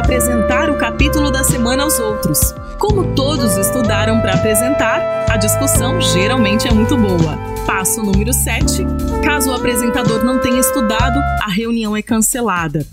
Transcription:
<<
  \new Staff \with { instrumentName = "Flute section" } { \time 6/8 \key d \dorian \tempo 4. = 42 <c' d'' d''' f'''>2. | <a' g'' a'' b''>2.~ | <a' g'' a'' b''>2. | <d'' e'''>2. | }
  \new Staff \with { instrumentName = "Flugelhorn" } { \time 6/8 \key d \dorian d''4 c''8 c''4 r8 | r8 d''8 e''2 | c''4 b'8 a'4 r8 | r8 a'8 b'8 c''4 f''8 | }
  \new Staff \with { instrumentName = "Reed electric piano" } { \time 6/8 \key d \dorian <d a e' f' d''>2. | <c a c' g' bes' b'>2. | <a, a c' g' a'>2. | <a c' d' f' d''>2. | }
  \new Staff \with { instrumentName = "Fingered electric bass" } { \clef bass \time 6/8 \key d \dorian d,4 c,4. gis,,8 | a,,4 g,,4. gis,,8 | a,,4 g,,4. cis,8 | d,4 c,4. cis,8 | }
  \new DrumStaff \with { instrumentName = "Drums" } \drummode { \time 6/8 <hh bd>8 hh8 <hh bd>8 <hh sn>8 hh8 <hh bd>8 | <hh bd>8 hh8 hh8 <hh sn>8 hh8 <hh bd>8 | <hh bd>8 hh8 <hh bd>8 <hh sn>8 hh8 <hh bd>8 | <hh bd>8 hh8 hh8 <hh sn>8 hh8 <hh bd>8 | }
>>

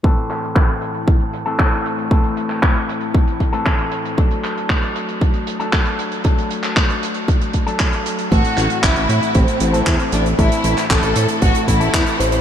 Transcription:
<<
  \new Staff \with { instrumentName = "Violin section" } { \time 4/4 \key a \dorian \tempo 4 = 116 r1 | r1 | r1 | r1 |
fis'4 e'4 c'4. d'8 | e'4 a'4 fis'8 e'4 c''8 | }
  \new Staff \with { instrumentName = "Clean electric guitar" } { \time 4/4 \key a \dorian <a, e a c' a'>2~ <a, e a c' a'>8. <a, e a c' a'>4~ <a, e a c' a'>16 | <a, e a c' a'>2~ <a, e a c' a'>8. <a, e a c' a'>4~ <a, e a c' a'>16 | <fis a d' a'>2~ <fis a d' a'>8. <fis a d' a'>4~ <fis a d' a'>16 | <fis a d' a'>2~ <fis a d' a'>8. <fis a d' a'>4~ <fis a d' a'>16 |
<a, e a c' a'>2~ <a, e a c' a'>8. <a, e a c' a'>4~ <a, e a c' a'>16 | <a, e a c' a'>2~ <a, e a c' a'>8. <a, e a c' a'>4~ <a, e a c' a'>16 | }
  \new Staff \with { instrumentName = "Analog synth bass" } { \clef bass \time 4/4 \key a \dorian r1 | r1 | r1 | r1 |
a,,16 r16 a,,16 r16 a,,16 a,,16 a,16 r16 a,,16 r16 a,,8 e,16 r16 a,,8 | a,,16 r16 a,,16 r16 a,,16 a,,16 a,16 r16 a,,16 r16 a,,8 e,16 r16 a,,8 | }
  \new DrumStaff \with { instrumentName = "Drums" } \drummode { \time 4/4 <hh bd>16 hh16 <hc hh>16 hh16 <hc hh bd>16 hh16 hh16 hh16 <hh bd>16 hh16 hh16 hh16 <hc bd>16 hh16 hh16 hh16 | <hh bd>16 hh16 hh16 <hc hh>16 <hc bd>16 hh16 hh16 hh16 <hh bd>16 hh16 <hh bd>16 hh16 <hc hh bd>16 hh16 hh16 hh16 | <hh bd>16 hh16 <hc hh>16 hh16 <hc hh bd>16 hh16 hh16 hh16 <hh bd>16 hh16 hh16 hh16 <hc hh bd>16 hh16 hh16 hh16 | <hh bd>16 hh16 hh16 <hc hh>16 <hc hh bd>16 hh16 hh16 hh16 <hh bd>16 hh16 <hh bd>16 hh16 <hc hh bd>16 hh16 hh16 hh16 |
<hh bd>16 hh16 <hc hh>16 hh16 <hc hh bd>16 hh16 hh16 hh16 <hh bd>16 hh16 hh16 hh16 <hc hh bd>16 hh16 hh16 hh16 | <hh bd>16 hh16 hh16 <hc hh>16 <hc hh bd>16 hh16 hh16 hh16 <hh bd>16 hh16 <hh bd>16 hh16 <hc hh bd>16 hh16 hh16 hh16 | }
>>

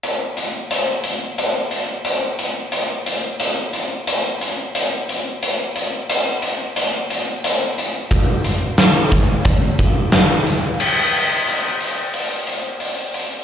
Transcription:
\new DrumStaff \with { instrumentName = "Drums" } \drummode { \time 4/4 \tempo 4 = 89 hh8 hh8 hh8 hh8 hh8 hh8 hh8 hh8 | hh8 hh8 hh8 hh8 hh8 hh8 hh8 hh8 | hh8 hh8 hh8 hh8 hh8 hh8 hh8 hh8 | <hh bd>8 hh8 <hh sn>8 <hh bd>8 <hh bd>8 <hh bd>8 <hh sn>8 hh8 |
cymc8 hho8 hho8 hho8 hho8 hho8 hho8 hho8 | }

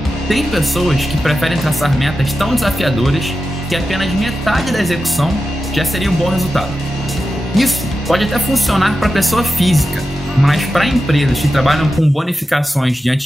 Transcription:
<<
  \new Staff \with { instrumentName = "Distorted electric guitar" } { \clef bass \time 4/4 \key cis \minor \tempo 4 = 80 <cis, gis, cis>4. <b, fis b>4 <cis, gis, cis>4 <fis, cis fis>8~ | <fis, cis fis>4 <cis, gis, cis>4 <e, b, e>4 <cis, gis, cis>4 | <cis, gis, cis>4. <b, fis b>4 <cis, gis, cis>4 <fis, cis fis>8 | <e, b, e>4 <fis, cis fis>4 <g, d g>8 <cis, gis, cis>8 <d, a, d>4 | }
  \new Staff \with { instrumentName = "Distorted electric guitar" } { \clef bass \time 4/4 \key cis \minor <cis, gis, cis>4. <b, fis b>4 <cis, gis, cis>4 <fis, cis fis>8~ | <fis, cis fis>4 <cis, gis, cis>4 <e, b, e>4 <cis, gis, cis>4 | <cis, gis, cis>4. <b, fis b>4 <cis, gis, cis>4 <fis, cis fis>8 | <e, b, e>4 <fis, cis fis>4 <g, d g>8 <cis, gis, cis>8 <d, a, d>4 | }
  \new Staff \with { instrumentName = "Picked electric bass" } { \clef bass \time 4/4 \key cis \minor cis,,4. b,,4 cis,,4 fis,,8~ | fis,,4 cis,,4 e,,4 cis,,4 | cis,,4. b,,4 cis,,4 fis,,8 | e,,4 fis,,4 g,,8 cis,,8 d,,4 | }
  \new DrumStaff \with { instrumentName = "Drums" } \drummode { \time 4/4 <cymc bd>8 cymc8 cymc8 <cymc bd>8 <cymc sn>8 <cymc bd>8 cymc8 <cymc bd>8 | <cymc bd>8 cymc8 <cymc bd>8 cymc8 <cymc bd sn>8 cymc8 <cymc bd>8 cymc8 | <cymc bd>8 cymc16 sn16 cymc8 <cymc bd>8 <cymc sn>8 <cymc bd>8 cymc8 <cymc bd>8 | <cymc bd>8 cymc8 <cymc bd>8 cymc8 <cymc sn>8 <cymc bd>8 <cymc bd>8 sn16 tomfh16 | }
>>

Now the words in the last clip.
Tem pessoas que preferem traçar metas tão desafiadoras que apenas metade da execução já seria um bom resultado. Isso pode até funcionar para pessoa física, mas para empresas que trabalham com bonificações diante